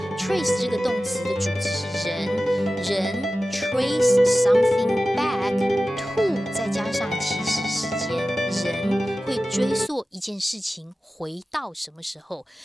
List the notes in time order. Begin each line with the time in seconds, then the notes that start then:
Already playing: G2 D3 F#3
0.02 A4
0.11 A4
0.20 F#3
0.28 B4
0.38 B4
0.48 B4
0.59 F#3
0.68 B4
0.78 B4
0.88 B4
0.97 F#3
1.06 C5
1.15 C5
1.25 C5
1.36 G2
1.46 D5
1.55 D5
1.65 D5
1.74 D3
1.83 D5
1.94 D5
2.05 D5
2.17 G3
2.26 B4
2.38 B4
2.46 B4
2.58 G3
2.66 E5
2.77 E5
2.86 E5
2.96 G3
3.04 E5
3.14 E5
3.23 E5
3.33 G3
3.42 D5
3.53 D5
3.62 D5
3.72 B2
3.81 B4
3.90 B4
4.00 B4
4.08 G3
4.17 B4
4.26 B4
4.35 B4
4.45 G3
4.54 A4
4.63 A4
4.71 A4
4.81 G3
4.89 G4
4.97 G4
5.06 G4
5.14 B3
5.23 G4
5.32 G4
5.42 G4
5.51 G3
5.61 G4
5.70 G4
5.77 G4
5.87 C#3
5.97 E5
6.07 E5
6.17 E5
6.28 G3
6.36 E5
6.46 E5
6.55 E5
6.64 G3
6.75 C#5
6.85 C#5
6.94 C#5
7.03 D3
7.11 F#5
7.20 F#5
7.30 F#5
7.39 A3
7.47 F#5
7.57 F#5
7.64 F#5
7.75 A3
7.83 E5
7.92 E5
8.01 E5
8.09 B2
8.18 D5
8.28 D5
8.37 D5
8.48 G3
8.56 D5
8.65 D5
8.73 D5
8.83 G3
8.91 G4
9.00 G4
9.07 G4
9.17 C3
9.27 A4
9.36 A4
9.44 A4
9.53 G3
9.62 A4
9.70 A4
9.79 A4